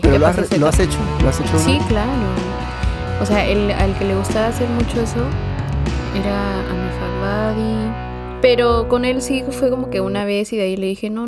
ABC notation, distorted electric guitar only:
X:1
M:4/4
L:1/8
Q:1/4=116
K:Bm
V:1 name="Distorted electric guitar" clef=bass
F, z2 D,2 E, F,2 | [B,,F,B,]3 [B,,F,B,]4- [B,,F,B,] | [F,,C,F,]3 [F,,C,F,]4- [F,,C,F,] | [B,,F,B,]8- |
[B,,F,B,]8 |]